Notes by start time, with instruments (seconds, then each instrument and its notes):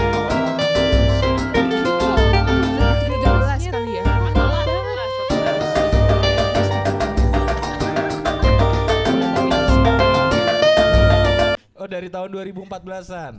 Already playing: nylon-string guitar D3 G#3, cavaquinho G#4, soprano saxophone A#4
0.00 nylon-string guitar A#3 F4, cavaquinho A#4 D5 F5
0.13 cavaquinho A#4 D5 F5, pandeiro, maracas
0.29 nylon-string guitar E3 A#3 C4 G4, cavaquinho E4 A#4 C5 E5, soprano saxophone E5, pandeiro, maracas, surdo
0.45 cavaquinho A#4 C5 E5, pandeiro, maracas
0.59 soprano saxophone D5, muted cavaquinho stroke, pandeiro, maracas
0.74 nylon-string guitar A#3 C4 G4, cavaquinho A#4 C5 E5, pandeiro, maracas, surdo
0.92 nylon-string guitar E3, pandeiro, maracas, surdo
1.08 cavaquinho A#4 C5 E5, pandeiro, maracas
1.22 nylon-string guitar A#3 C4 G4, cavaquinho E4 A#4 C5 E5, soprano saxophone C5, pandeiro
1.37 cavaquinho A#4 C5 E5, pandeiro, maracas, surdo
1.54 nylon-string guitar F3 A3 C4 G4, cavaquinho G4 A4 F5 A5, soprano saxophone A#4, pandeiro, maracas, surdo
1.70 cavaquinho G4 F5 A5, soprano saxophone A4, pandeiro, maracas
1.85 soprano saxophone C5, pandeiro, maracas
2.00 nylon-string guitar A3 C4 G4, cavaquinho G4 F5 A5, pandeiro, maracas, surdo
2.17 nylon-string guitar C3, soprano saxophone A4, muted cavaquinho stroke, pandeiro, maracas, surdo
2.33 soprano saxophone G4, cavaquinho G4 F5 A5, pandeiro, maracas, surdo
2.47 nylon-string guitar A3 C4 G4, cavaquinho G4 A4 F5 A5, soprano saxophone A4, pandeiro
2.62 cavaquinho G4 F5 A5, pandeiro, maracas
2.79 nylon-string guitar G3 A#3 D4, cavaquinho A#4 D5 F5, soprano saxophone D5, surdo
3.09 soprano saxophone C5
3.25 nylon-string guitar G3 A#3 D4, cavaquinho A#4 D5 F5, surdo
3.73 soprano saxophone A#4
3.87 soprano saxophone A#4
4.05 nylon-string guitar G3 A#3 D4, cavaquinho A#4 D5 F5, surdo
4.35 nylon-string guitar G3 A#3 D4, cavaquinho A#4 D5 F5, soprano saxophone C5, surdo
4.50 soprano saxophone D5
4.67 soprano saxophone C5
4.83 soprano saxophone B4
4.97 soprano saxophone C5
5.29 nylon-string guitar D#3 A#3 D4 G4, cavaquinho D4 G4 D5 D#5, soprano saxophone D5, pandeiro, maracas, surdo
5.46 pandeiro, tamborim, maracas
5.59 soprano saxophone D#5, muted cavaquinho stroke, pandeiro
5.75 nylon-string guitar A#3 D4 G4, cavaquinho G4 D5 D#5, pandeiro, tamborim, maracas, surdo
5.92 nylon-string guitar A#2, cavaquinho D4 G4 D5 D#5, pandeiro, maracas, surdo
6.08 nylon-string guitar A#3 D4 G4, cavaquinho G4 D5 D#5, pandeiro, tamborim, maracas
6.22 cavaquinho D4 G4 D5 D#5, soprano saxophone D5, pandeiro
6.37 cavaquinho G4 D5 D#5, pandeiro, tamborim, maracas, surdo
6.54 nylon-string guitar G2 D3 G3 A#3 D4 G4, cavaquinho A4 D5 G5 A#5, pandeiro, tamborim, maracas, surdo
6.71 cavaquinho D5 G5 A#5, pandeiro, maracas
6.85 nylon-string guitar D3 G3 A#3 D4 G4, muted cavaquinho stroke, pandeiro, tamborim, maracas
7.00 cavaquinho D5 G5 A#5, pandeiro, tamborim, maracas, surdo
7.17 nylon-string guitar G2, pandeiro, maracas, surdo
7.33 nylon-string guitar D3 G3 A#3 D4 G4, cavaquinho D5 G5 A#5, pandeiro, tamborim, maracas, surdo
7.48 cavaquinho A4 D5 G5 A#5, pandeiro, tamborim, maracas
7.62 cavaquinho D5 G5 A#5, pandeiro, maracas
7.79 nylon-string guitar D#3 A#3 D4 G4, cavaquinho D4 G4 D5 D#5, pandeiro, maracas, surdo
7.96 nylon-string guitar A#3 D4 G4, pandeiro, tamborim, maracas
8.10 muted cavaquinho stroke, pandeiro, maracas
8.25 cavaquinho G4 D5 D#5, pandeiro, tamborim, maracas, surdo
8.42 nylon-string guitar A#2, cavaquinho D4 G4 D5 D#5, soprano saxophone C5, pandeiro, maracas, surdo
8.58 nylon-string guitar A#3 D4 G4, cavaquinho G4 D5 D#5, soprano saxophone A#4, pandeiro, tamborim, maracas
8.72 cavaquinho D4 G4 D5 D#5, pandeiro
8.87 cavaquinho G4 D5 D#5, soprano saxophone A4, pandeiro, tamborim, maracas, surdo
9.04 nylon-string guitar F3 A3 C4 G4, cavaquinho G4 A4 F5 A5, pandeiro, tamborim, maracas, surdo
9.21 soprano saxophone G4, cavaquinho G4 F5 A5, pandeiro, maracas
9.36 nylon-string guitar A3 C4 G4, soprano saxophone C5, muted cavaquinho stroke, pandeiro, tamborim, maracas
9.50 cavaquinho G4 F5 A5, soprano saxophone D5, pandeiro, tamborim, maracas, surdo
9.68 nylon-string guitar C3, soprano saxophone C5, pandeiro, maracas, surdo
9.84 cavaquinho G4 F5 A5, soprano saxophone A#4, pandeiro, tamborim, maracas, surdo
9.98 nylon-string guitar A3 C4 G4, cavaquinho G4 A4 F5 A5, soprano saxophone C5, pandeiro, tamborim
10.14 cavaquinho G4 F5 A5, pandeiro, maracas
10.30 nylon-string guitar A#2 A3 D4 F4, cavaquinho A#4 D5 F5 A5, soprano saxophone D5, pandeiro, maracas, surdo
10.47 pandeiro, tamborim, maracas
10.62 soprano saxophone D#5, muted cavaquinho stroke, pandeiro
10.76 nylon-string guitar A3 D4 F4, cavaquinho D5 F5 A5, pandeiro, tamborim, maracas, surdo
10.94 nylon-string guitar F2, cavaquinho A#4 D5 F5 A5, pandeiro, maracas, surdo
11.10 nylon-string guitar A3 D4 F4, cavaquinho D5 F5 A5, pandeiro, tamborim, maracas
11.24 cavaquinho A#4 D5 F5 A5, soprano saxophone D5, pandeiro, maracas
11.38 cavaquinho D5 F5 A5, pandeiro, tamborim, maracas, surdo